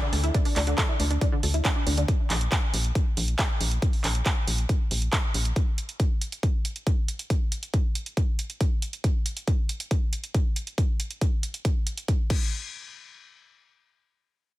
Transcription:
0.02 0.07 D3 loud
0.13 0.31 D2 loud
0.13 0.16 A4 medium
0.13 open hi-hat loud
0.24 0.29 E4 medium
0.24 closed hi-hat medium
0.34 0.40 D4 medium
0.34 kick loud
0.34 closed hi-hat medium
0.45 0.51 D4 medium
0.45 open hi-hat medium
0.56 0.74 D2 loud
0.56 0.62 D4 medium
0.56 clap medium
0.56 open hi-hat loud
0.67 0.73 D3 loud
0.67 closed hi-hat medium
0.78 0.81 A4 medium
0.78 kick loud
0.78 clap loud
0.78 closed hi-hat medium
0.89 0.94 E4 medium
1.00 1.18 D2 medium
1.00 1.05 D4 medium
1.00 open hi-hat loud
1.11 1.16 D4 medium
1.11 closed hi-hat medium
1.21 1.27 D4 medium
1.21 kick loud
1.21 closed hi-hat medium
1.32 1.38 D3 loud
1.43 1.61 D2 medium
1.43 1.46 A4 medium
1.43 open hi-hat loud
1.54 1.59 E4 medium
1.54 closed hi-hat medium
1.65 1.70 D4 medium
1.65 kick loud
1.65 clap loud
1.65 closed hi-hat medium
1.76 1.81 D4 medium
1.87 2.05 D2 loud
1.87 1.92 D4 medium
1.87 open hi-hat loud
1.98 2.03 D3 loud
1.98 closed hi-hat medium
2.08 kick loud
2.08 closed hi-hat medium
2.30 2.48 A#1 loud
2.30 clap medium
2.30 open hi-hat loud
2.41 closed hi-hat medium
2.52 kick loud
2.52 clap loud
2.52 closed hi-hat medium
2.74 2.92 A#1 medium
2.74 open hi-hat loud
2.84 closed hi-hat medium
2.95 kick loud
2.95 closed hi-hat medium
3.17 3.35 A#1 medium
3.17 open hi-hat loud
3.28 closed hi-hat medium
3.39 kick loud
3.39 clap loud
3.39 closed hi-hat medium
3.61 3.79 A#1 loud
3.61 open hi-hat loud
3.71 closed hi-hat medium
3.82 kick loud
3.82 closed hi-hat medium
3.93 open hi-hat medium
4.04 4.22 A#1 loud
4.04 clap medium
4.04 open hi-hat loud
4.15 closed hi-hat medium
4.26 kick loud
4.26 clap loud
4.26 closed hi-hat medium
4.47 4.66 A#1 medium
4.47 open hi-hat loud
4.58 closed hi-hat medium
4.69 kick loud
4.69 closed hi-hat medium
4.91 5.09 A#1 medium
4.91 open hi-hat loud
5.02 closed hi-hat medium
5.13 kick loud
5.13 clap loud
5.13 closed hi-hat medium
5.34 5.52 A#1 loud
5.34 open hi-hat loud
5.45 closed hi-hat medium
5.56 kick loud
5.56 closed hi-hat medium
5.78 closed hi-hat medium
5.89 closed hi-hat medium
6.00 kick loud
6.00 closed hi-hat medium
6.21 closed hi-hat medium
6.32 closed hi-hat medium
6.43 kick loud
6.43 closed hi-hat medium
6.65 closed hi-hat medium
6.76 closed hi-hat medium
6.87 kick loud
6.87 closed hi-hat medium
7.08 closed hi-hat medium
7.19 closed hi-hat medium
7.30 kick loud
7.30 closed hi-hat medium
7.52 closed hi-hat medium
7.63 closed hi-hat medium
7.74 kick loud
7.74 closed hi-hat medium
7.95 closed hi-hat medium
8.06 closed hi-hat medium
8.17 kick loud
8.17 closed hi-hat medium
8.39 closed hi-hat medium
8.50 closed hi-hat medium
8.61 kick loud
8.61 closed hi-hat medium
8.82 closed hi-hat medium
8.93 closed hi-hat medium
9.04 kick loud
9.04 closed hi-hat medium
9.26 closed hi-hat medium
9.37 closed hi-hat medium
9.47 kick loud
9.47 closed hi-hat medium
9.69 closed hi-hat medium
9.80 closed hi-hat medium
9.91 kick loud
9.91 closed hi-hat medium
10.13 closed hi-hat medium
10.24 closed hi-hat medium
10.34 kick loud
10.34 closed hi-hat medium
10.56 closed hi-hat medium
10.67 closed hi-hat medium
10.78 kick loud
10.78 closed hi-hat medium
11.00 closed hi-hat medium
11.11 closed hi-hat medium
11.21 kick loud
11.21 closed hi-hat medium
11.43 closed hi-hat medium
11.54 closed hi-hat medium
11.65 kick loud
11.65 closed hi-hat medium
11.87 closed hi-hat medium
11.97 closed hi-hat medium
12.08 kick loud
12.08 closed hi-hat medium
12.30 kick loud
12.30 crash medium

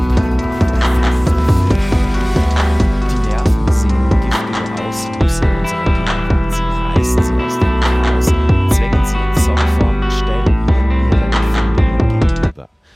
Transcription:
0.00 0.16 B1 loud
0.00 0.82 B2 loud
0.17 0.38 B1 loud
0.17 0.60 A3 medium
0.17 kick loud
0.17 closed hi-hat medium
0.38 1.26 E4 medium
0.38 closed hi-hat medium
0.61 1.24 B1 loud
0.61 1.70 A3 medium
0.61 kick loud
0.61 closed hi-hat medium
0.68 closed hi-hat medium
0.75 closed hi-hat soft
0.83 1.71 B2 medium
0.83 clap loud
0.83 closed hi-hat medium
1.05 clap medium
1.05 closed hi-hat medium
1.27 1.48 D2 loud
1.27 1.71 E4 medium
1.27 kick loud
1.27 closed hi-hat medium
1.48 1.70 F#2 loud
1.48 kick loud
1.48 open hi-hat medium
1.70 1.91 G1 loud
1.70 2.56 G3 medium
1.70 kick loud
1.70 closed hi-hat medium
1.92 2.34 G1 loud
1.92 2.35 B3 medium
1.92 kick loud
1.92 closed hi-hat medium
2.14 3.00 F#4 medium
2.14 closed hi-hat medium
2.36 2.78 D2 loud
2.36 3.45 B3 medium
2.36 kick loud
2.36 closed hi-hat soft
2.43 closed hi-hat medium
2.51 closed hi-hat medium
2.57 3.45 G3 medium
2.57 clap loud
2.57 closed hi-hat medium
2.80 3.43 G1 loud
2.80 kick medium
2.80 closed hi-hat medium
3.01 3.45 F#4 medium
3.01 closed hi-hat soft
3.09 closed hi-hat medium
3.16 closed hi-hat medium
3.24 closed hi-hat medium
3.31 closed hi-hat medium
3.38 closed hi-hat medium
3.46 3.67 A1 loud
3.46 4.31 A2 medium
3.46 kick loud
3.46 closed hi-hat medium
3.67 4.09 C2 loud
3.67 4.10 G3 medium
3.67 kick loud
3.67 closed hi-hat medium
3.89 4.76 C4 medium
3.89 closed hi-hat medium
4.11 4.32 A1 loud
4.11 5.21 G3 medium
4.11 kick medium
4.11 closed hi-hat medium
4.33 5.20 A2 medium
4.33 clap loud
4.33 closed hi-hat medium
4.55 clap medium
4.55 closed hi-hat medium
4.66 closed hi-hat medium
4.77 5.21 C4 medium
4.77 closed hi-hat medium
4.99 closed hi-hat soft
4.99 open hi-hat medium
5.06 closed hi-hat soft
5.13 closed hi-hat medium
5.21 5.42 E1 loud
5.21 6.07 E3 loud
5.21 kick loud
5.42 5.64 E1 loud
5.42 5.85 G3 medium
5.42 kick loud
5.64 6.51 E4 medium
5.86 6.28 D1 loud
5.86 6.96 G3 medium
5.86 kick loud
6.08 6.96 E3 medium
6.08 clap loud
6.30 6.93 E1 loud
6.30 kick medium
6.52 6.96 E4 medium
6.96 7.17 B1 loud
6.96 7.83 B2 medium
6.96 kick loud
7.17 7.39 B1 loud
7.17 7.61 A3 medium
7.17 kick medium
7.39 8.26 E4 medium
7.62 8.25 B1 loud
7.62 8.71 A3 medium
7.62 kick loud
7.84 8.72 B2 medium
7.84 clap loud
8.05 clap medium
8.27 8.48 D2 loud
8.27 8.71 E4 medium
8.27 kick loud
8.49 8.70 F#2 loud
8.49 kick loud
8.71 8.92 G1 loud
8.71 9.57 G3 medium
8.71 kick loud
8.93 9.35 G1 loud
8.93 9.35 B3 medium
8.93 kick loud
9.15 10.01 F#4 medium
9.37 9.79 D2 loud
9.37 10.46 B3 medium
9.37 kick loud
9.58 10.46 G3 medium
9.58 clap loud
9.81 10.44 G1 loud
9.81 kick medium
10.02 10.46 F#4 medium
10.46 10.67 A1 loud
10.46 11.32 A2 medium
10.46 kick loud
10.68 11.10 C2 loud
10.68 11.11 G3 medium
10.68 kick loud
10.90 11.77 C4 medium
11.12 11.75 A1 loud
11.12 12.22 G3 medium
11.12 kick medium
11.33 12.21 A2 medium
11.33 clap loud
11.56 clap medium
11.78 11.99 A1 loud
11.78 12.22 C4 medium
11.78 kick loud
12.00 12.21 A2 loud
12.00 kick loud
12.21 12.43 E1 loud
12.21 12.52 E3 loud
12.21 kick loud
12.21 closed hi-hat medium
12.29 closed hi-hat medium
12.36 closed hi-hat medium
12.43 12.52 E1 loud
12.43 12.52 G3 medium
12.43 kick medium
12.43 closed hi-hat medium

